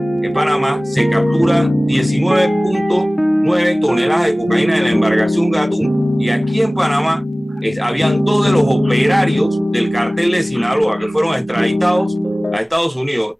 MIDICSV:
0, 0, Header, 1, 3, 480
1, 0, Start_track
1, 0, Tempo, 882353
1, 1246, Time_signature, 4, 2, 24, 8
1, 6844, End_track
2, 0, Start_track
2, 0, Title_t, "Clean electric guitar"
2, 0, Program_c, 0, 27
2, 0, Note_on_c, 0, 65, 76
2, 171, Note_off_c, 0, 65, 0
2, 193, Note_on_c, 0, 67, 72
2, 508, Note_off_c, 0, 67, 0
2, 537, Note_on_c, 0, 70, 74
2, 892, Note_off_c, 0, 70, 0
2, 1255, Note_on_c, 0, 68, 101
2, 1469, Note_off_c, 0, 68, 0
2, 1495, Note_on_c, 0, 67, 76
2, 1709, Note_off_c, 0, 67, 0
2, 1730, Note_on_c, 0, 63, 76
2, 2088, Note_off_c, 0, 63, 0
2, 2112, Note_on_c, 0, 65, 74
2, 3146, Note_off_c, 0, 65, 0
2, 6844, End_track
3, 0, Start_track
3, 0, Title_t, "Tine electric piano"
3, 0, Program_c, 1, 4
3, 0, Control_c, 1, 64, 127
3, 0, Note_on_c, 1, 50, 72
3, 0, Note_on_c, 1, 56, 77
3, 0, Note_on_c, 1, 58, 64
3, 0, Note_on_c, 1, 60, 69
3, 0, Note_on_c, 1, 68, 56
3, 0, Note_on_c, 1, 72, 63
3, 0, Note_on_c, 1, 79, 81
3, 57, Note_off_c, 1, 79, 0
3, 523, Note_off_c, 1, 50, 0
3, 523, Note_on_c, 1, 50, 78
3, 527, Note_off_c, 1, 56, 0
3, 527, Note_on_c, 1, 56, 70
3, 534, Note_off_c, 1, 58, 0
3, 534, Note_on_c, 1, 58, 72
3, 540, Note_off_c, 1, 60, 0
3, 540, Note_on_c, 1, 60, 69
3, 543, Note_on_c, 1, 65, 77
3, 716, Note_off_c, 1, 50, 0
3, 718, Note_off_c, 1, 56, 0
3, 721, Note_off_c, 1, 58, 0
3, 724, Note_off_c, 1, 60, 0
3, 726, Note_off_c, 1, 65, 0
3, 757, Note_on_c, 1, 50, 82
3, 763, Note_on_c, 1, 56, 70
3, 766, Note_on_c, 1, 58, 70
3, 773, Note_on_c, 1, 60, 75
3, 777, Note_on_c, 1, 62, 97
3, 1144, Note_off_c, 1, 50, 0
3, 1148, Note_off_c, 1, 56, 0
3, 1149, Note_off_c, 1, 58, 0
3, 1153, Note_off_c, 1, 60, 0
3, 1155, Note_off_c, 1, 62, 0
3, 1242, Note_on_c, 1, 53, 74
3, 1249, Note_on_c, 1, 56, 70
3, 1254, Control_c, 1, 64, 0
3, 1256, Note_on_c, 1, 63, 65
3, 1258, Note_off_c, 1, 72, 0
3, 1259, Note_off_c, 1, 68, 0
3, 1263, Note_on_c, 1, 66, 64
3, 1296, Note_off_c, 1, 66, 0
3, 1298, Note_on_c, 1, 79, 89
3, 1340, Control_c, 1, 64, 127
3, 1968, Note_off_c, 1, 53, 0
3, 1972, Note_off_c, 1, 56, 0
3, 1975, Note_off_c, 1, 63, 0
3, 1996, Note_off_c, 1, 79, 0
3, 2434, Note_on_c, 1, 53, 74
3, 2441, Note_on_c, 1, 56, 68
3, 2449, Note_on_c, 1, 63, 70
3, 2453, Note_on_c, 1, 65, 83
3, 2631, Note_off_c, 1, 53, 0
3, 2635, Note_off_c, 1, 56, 0
3, 2639, Note_off_c, 1, 63, 0
3, 2641, Note_off_c, 1, 65, 0
3, 2674, Note_on_c, 1, 53, 85
3, 2682, Note_on_c, 1, 56, 76
3, 2687, Note_on_c, 1, 63, 78
3, 2696, Note_on_c, 1, 67, 90
3, 3063, Note_off_c, 1, 53, 0
3, 3067, Note_off_c, 1, 56, 0
3, 3070, Note_off_c, 1, 63, 0
3, 3074, Note_off_c, 1, 67, 0
3, 3159, Note_on_c, 1, 50, 77
3, 3164, Note_on_c, 1, 56, 66
3, 3170, Note_on_c, 1, 58, 75
3, 3173, Control_c, 1, 64, 0
3, 3174, Note_on_c, 1, 60, 69
3, 3180, Note_on_c, 1, 67, 77
3, 3272, Control_c, 1, 64, 127
3, 3886, Note_off_c, 1, 50, 0
3, 3889, Note_off_c, 1, 56, 0
3, 3892, Note_off_c, 1, 58, 0
3, 3894, Note_off_c, 1, 60, 0
3, 3897, Note_off_c, 1, 67, 0
3, 4354, Note_on_c, 1, 50, 72
3, 4359, Note_on_c, 1, 56, 76
3, 4365, Note_on_c, 1, 58, 64
3, 4370, Note_on_c, 1, 60, 69
3, 4375, Note_on_c, 1, 67, 84
3, 4551, Note_off_c, 1, 50, 0
3, 4554, Note_off_c, 1, 56, 0
3, 4557, Note_off_c, 1, 58, 0
3, 4559, Note_off_c, 1, 60, 0
3, 4562, Note_off_c, 1, 67, 0
3, 4596, Note_on_c, 1, 50, 82
3, 4601, Note_on_c, 1, 56, 78
3, 4608, Note_on_c, 1, 58, 77
3, 4613, Note_on_c, 1, 60, 74
3, 4616, Note_on_c, 1, 67, 65
3, 4653, Note_off_c, 1, 67, 0
3, 4654, Note_on_c, 1, 68, 92
3, 4984, Note_off_c, 1, 50, 0
3, 4987, Note_off_c, 1, 56, 0
3, 4990, Note_off_c, 1, 58, 0
3, 4993, Note_off_c, 1, 60, 0
3, 5013, Note_off_c, 1, 68, 0
3, 5080, Note_on_c, 1, 53, 79
3, 5086, Note_on_c, 1, 56, 66
3, 5093, Control_c, 1, 64, 0
3, 5095, Note_on_c, 1, 63, 70
3, 5099, Note_on_c, 1, 67, 81
3, 5200, Control_c, 1, 64, 127
3, 5807, Note_off_c, 1, 53, 0
3, 5810, Note_off_c, 1, 56, 0
3, 5814, Note_off_c, 1, 63, 0
3, 5817, Note_off_c, 1, 67, 0
3, 6286, Note_on_c, 1, 53, 73
3, 6293, Note_on_c, 1, 56, 69
3, 6299, Note_on_c, 1, 63, 69
3, 6305, Note_on_c, 1, 67, 80
3, 6477, Note_off_c, 1, 53, 0
3, 6481, Note_off_c, 1, 56, 0
3, 6484, Note_off_c, 1, 63, 0
3, 6487, Note_off_c, 1, 67, 0
3, 6662, Note_on_c, 1, 72, 54
3, 6666, Note_on_c, 1, 68, 53
3, 6758, Note_off_c, 1, 72, 0
3, 6760, Note_off_c, 1, 68, 0
3, 6769, Note_on_c, 1, 75, 74
3, 6771, Note_on_c, 1, 72, 59
3, 6844, Note_off_c, 1, 72, 0
3, 6844, Note_off_c, 1, 75, 0
3, 6844, End_track
0, 0, End_of_file